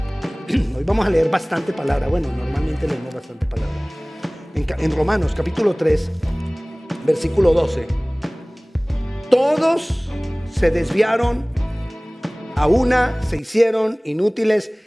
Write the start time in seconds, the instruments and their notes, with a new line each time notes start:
Already playing: fingered electric bass G1, string section D3 G3 A#3 G4
0.22 snare, clap, closed hi-hat
0.56 fingered electric bass A#1, kick, closed hi-hat
0.89 fingered electric bass A1, string section E3 A3 C4 A4, kick, closed hi-hat
1.23 closed hi-hat
1.55 string section E3 A3 C4 A4, snare, clap, closed hi-hat
1.90 fingered electric bass G1, kick, closed hi-hat
2.09 kick
2.22 fingered electric bass C2, string section F3 G3 C4 G4, closed hi-hat
2.56 fingered electric bass C2, kick, closed hi-hat
2.89 snare, clap, closed hi-hat
3.24 closed hi-hat
3.42 kick
3.56 fingered electric bass D2, string section D3 F3 A3 E4, kick, closed hi-hat, crash
3.90 closed hi-hat
4.23 snare, clap, closed hi-hat
4.57 fingered electric bass C2, kick, closed hi-hat
4.75 string section D3 F3 A3 E4
4.90 closed hi-hat
5.22 fingered electric bass D2, string section D3 F3 A3 E4, kick, closed hi-hat
5.55 snare, clap, closed hi-hat
5.90 fingered electric bass F2, kick, closed hi-hat
6.22 fingered electric bass E2, string section A#2 E3 G3 E4, kick, closed hi-hat
6.57 closed hi-hat
6.89 string section A#2 E3 G3 E4, snare, clap, closed hi-hat
7.23 fingered electric bass D2, closed hi-hat
7.42 kick
7.57 closed hi-hat
7.89 fingered electric bass C2, kick, closed hi-hat
8.22 snare, clap, closed hi-hat
8.57 closed hi-hat
8.75 kick
8.88 fingered electric bass G1, string section A#2 D3 G3 D4, kick, closed hi-hat
9.23 closed hi-hat
9.56 snare, clap, closed hi-hat
9.90 fingered electric bass F1, kick, closed hi-hat
10.07 string section A#2 D3 G3 D4
10.24 closed hi-hat
10.56 fingered electric bass G1, string section A#2 D3 G3 D4, kick, closed hi-hat
10.89 snare, clap, closed hi-hat
11.23 fingered electric bass A#1, kick, closed hi-hat
11.55 fingered electric bass A1, string section C3 E3 A3 E4, kick, closed hi-hat
11.90 closed hi-hat
12.22 string section C3 E3 A3 E4, snare, clap, closed hi-hat
12.57 fingered electric bass A1, kick, closed hi-hat
12.76 kick
12.90 closed hi-hat
13.22 fingered electric bass G1, kick, closed hi-hat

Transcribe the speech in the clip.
Hoy vamos a leer bastante palabra. Bueno, normalmente leemos bastante palabra. En, Romanos capítulo 3, versículo 12. Todos se desviaron a una se hicieron inútiles.